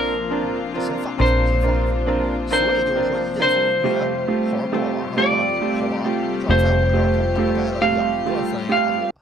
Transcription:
Already playing: A#1 A#2 C3 F3 A#3 C4 D4 F4 A#4
0.30 F3 C4 D4 F4 A#4
0.74 C4 D4 F4 A#4
1.18 A#1 A#2 F3 C4 D4 F4 A#4 C5
1.62 C4 D4 F4 A#4
2.07 F3 C4 D4 F4 A#4
2.51 A#2 F3 C4 D4 F4 A#4 C5
2.95 F3 C4 D4 F4 A#4
3.39 C4 D4 F4 A#4 C5
3.83 F2 C3 G3 A3 C4 F4 G4
4.28 G3 A3 C4 F4 G4
4.72 G3 A3 C4 F4 G4
5.17 F2 C3 G3 A3 C4 F4 G4 D5
5.60 G3 A3 C4 F4 G4
6.05 G3 A3 C4 F4 G4
6.49 F1 F2 C3 G3 A3 C4 F4 G4 C5
6.93 G3 A3 C4 F4 G4
7.37 G3 A3 C4 F4 G4
7.81 F2 C3 G3 A3 C4 F4 G4 F5
8.25 G3 A3 C4 F4 G4
8.69 G3 A3 C4 F4 G4 F5

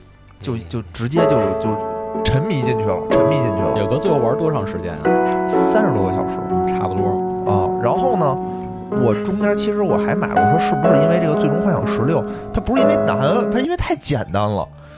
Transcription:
1.15 A1 A3 G#4 C#5 E5
1.65 A3
2.14 A3
2.62 A3
3.10 A1 A3 E4 G#4 C#5
3.59 A3
4.08 A3
4.55 G#1
5.04 F#1 F#3 E4 B4
5.53 F#3 C#4 E4 A4
6.02 F#3
6.50 F#3
6.97 F#1 F#3
7.46 F#3
7.95 F#3
8.43 G1
8.92 G#1 G#3
9.40 G#3
9.89 G#3
10.36 G#3 F#5
10.84 G#1 G#3 B4 C#5 E5
11.34 G#3
11.83 G#3
12.30 G#1
12.76 G#1 G#3 B4 C#5 E5
13.28 G#3

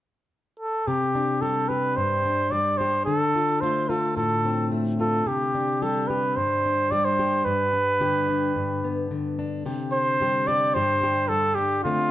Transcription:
0.60 A4
0.87 C3 G4
1.15 D4
1.42 G3 G4 A4
1.68 G4 B4
1.96 G2 C5
2.25 D4
2.51 G3 D5
2.77 G4 C5
3.05 D3 A4
3.35 F4
3.61 A3 F4 C5
3.89 F4 A4
4.16 A2 A4
4.45 C4
4.72 A3
5.00 F4 A4
5.26 C3 G4
5.55 D4
5.82 G3 G4 A4
6.07 G4 B4
6.36 G2 C5
6.66 D4
6.91 G3 D5
7.05 C5
7.19 G4
7.45 G2 B4
7.73 D4
8.00 D3 G4
8.29 D4
8.56 G2
8.84 B3
9.11 D3
9.39 D4
9.66 C3 G4
9.93 C5
10.21 G3 G4
10.47 G4 D5
10.74 G2 G4 C5
11.04 G4
11.28 G3 A4
11.55 D4 G4
11.83 D3 A3 C4 F4

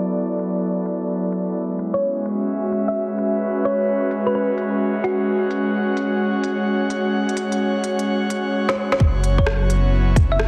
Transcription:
Already playing: F#3 B3 E4 A4 D5
0.39 closed hi-hat
0.86 closed hi-hat
1.32 closed hi-hat
1.55 G#3
1.75 C#4
1.79 closed hi-hat
1.93 F#4 C#5
2.01 E5
2.26 closed hi-hat
2.72 closed hi-hat
2.78 B4
2.88 E5
3.19 closed hi-hat
3.65 C#5, closed hi-hat
4.11 closed hi-hat
4.27 B4
4.35 B4
4.58 closed hi-hat
5.04 F#4, closed hi-hat
5.12 F#5
5.51 closed hi-hat
5.71 C#5
5.97 closed hi-hat
6.44 closed hi-hat
6.90 closed hi-hat
7.29 closed hi-hat
7.37 closed hi-hat
7.52 closed hi-hat
7.84 closed hi-hat
7.99 closed hi-hat
8.30 closed hi-hat
8.69 snare
8.92 snare
9.00 F#1 F#3, kick
9.22 B3, closed hi-hat
9.38 C#5, kick
9.46 E4, cross-stick
9.70 closed hi-hat
10.08 A4
10.16 kick, closed hi-hat
10.32 E5
10.39 cross-stick

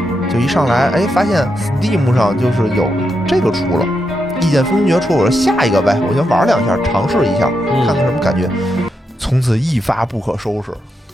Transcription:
Already playing: F#2 F3 A#3
0.22 C#4
0.50 G#3
0.67 A#3
0.77 F3
1.04 C#4
1.32 G#2
1.60 G#2
1.87 C#4
2.15 F#3
2.43 D#4
2.71 C#4
2.98 F#3
3.25 D#4
3.53 C#4
3.81 F3
4.08 D#4
4.36 C4
4.63 G#4
4.91 D#4
5.18 C4
5.46 G#4
5.74 D#4
6.01 F3
6.29 D4
6.56 A#3
6.83 G#4
7.11 D4
7.39 A#3
7.67 G#4
7.95 D4
8.22 F#2
8.50 A#3
8.78 F3

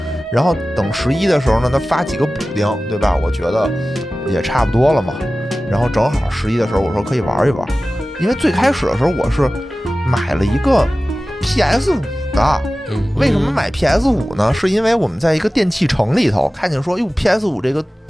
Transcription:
Already playing: D#2 F#3 B3 E4 F#4 D#5
0.37 F#3 B3 E4 A4
0.51 D#2 C#4 C#5
0.83 D#3 E5
0.98 D2 F#3 B3 E4 A4
1.15 E4
1.45 D#2 F3 A#3 C4 D#4 G4 D#5, kick, closed hi-hat, shaker
1.77 D#4, closed hi-hat
1.93 F3 A#3 D#4 G4
2.08 D#3 F4 C#5, closed hi-hat, shaker
2.39 F3 A#3 D#4 F4 G4 C5, snare, closed hi-hat, shaker
2.56 G2
2.70 D#4, closed hi-hat
3.02 C2 A#4, kick, closed hi-hat, shaker
3.35 snare, closed hi-hat
3.49 F3 A#3 D#4 G4
3.64 C3 D#4 C#5, closed hi-hat, shaker
3.95 F4 C5, snare, closed hi-hat, shaker
4.11 D#2 F3 A#3 D#4 G4
4.26 G4, closed hi-hat
4.57 B1 D#3 G#3 C#4 F4 B4, kick, closed hi-hat, shaker
4.89 F4, closed hi-hat
5.04 D#3 G#3 C#4 F4
5.20 B2 F#4 C#5, closed hi-hat, shaker
5.51 D#3 G#3 C#4 F4 F#4, snare, closed hi-hat, shaker
5.67 F#1
5.82 C#4 B4, closed hi-hat
6.13 F1 A4, kick, closed hi-hat, shaker
6.45 closed hi-hat
6.59 F3 A3 C4 D#4
6.75 D#2 C#4, closed hi-hat, shaker
7.06 D#4, closed hi-hat, shaker
7.21 F1 F3 A3 C4 F4
7.38 F4, closed hi-hat
7.68 A#1 C#4 A#4, kick, closed hi-hat, crash
7.84 C5
7.99 D#4 A#4, closed hi-hat
8.16 C5
8.31 F2 A#4, closed hi-hat
8.47 G#4
8.61 C#4, snare, closed hi-hat
8.77 A#1 A4
8.93 A#4, closed hi-hat
9.24 A#1 A#3, kick, closed hi-hat
9.55 C#4, closed hi-hat
9.71 G#4
9.85 F2 F4 A#4, snare, closed hi-hat
10.16 F4, snare, closed hi-hat
10.32 C2
10.47 D#4 G#4, closed hi-hat
10.78 C#2 C#4 F#4, kick, closed hi-hat
11.09 D#4, closed hi-hat
11.27 G#4
11.41 G#1 F#4, closed hi-hat
11.71 C#4 G#4, snare, closed hi-hat
11.88 C#2 A#4
12.04 C5, closed hi-hat
12.33 C#2 C#4 C#5, kick, closed hi-hat
12.64 C#4, closed hi-hat
12.95 G#1 E4, closed hi-hat
13.26 E4, snare, closed hi-hat
13.42 C#2, high tom
13.57 D#4, closed hi-hat, mid tom
13.74 floor tom
13.88 A#1 C#4, kick, closed hi-hat, shaker
14.20 D#4, closed hi-hat
14.51 F2 G#4, closed hi-hat

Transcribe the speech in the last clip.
然后等十一的时候呢，它发几个补丁，对吧？我觉得也差不多了嘛。然后正好十一的时候，我说可以玩一玩，因为最开始的时候我是买了一个 PS 五的。嗯为什么买 PS 五呢？是因为我们在一个电器城里头看见说，哟，PS 五这个